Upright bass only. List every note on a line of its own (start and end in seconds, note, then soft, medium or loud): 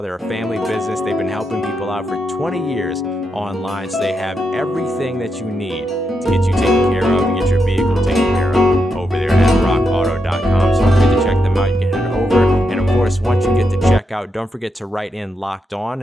6.27 6.53 F#1 loud
6.56 6.73 C#2 medium
6.75 7.17 F#1 medium
7.22 7.31 F#2 medium
7.41 7.75 F#1 medium
7.79 8.04 F#1 medium
8.07 8.24 C#2 medium
8.26 8.68 F#1 medium
8.73 8.81 F#2 medium
8.92 9.26 F#1 medium
9.30 9.55 F#1 loud
9.58 9.75 B1 medium
9.76 10.19 F#1 medium
10.24 10.33 F#2 medium
10.43 10.77 F#1 medium
10.80 11.06 F#1 loud
11.27 11.70 F#1 medium
11.75 11.83 F#2 medium
11.94 12.11 A#1 medium
12.13 12.30 G1 medium
12.32 12.57 F#1 medium
12.79 13.21 F#1 medium
13.26 13.34 F#2 medium
13.45 13.79 F#1 medium
13.83 13.99 F#1 loud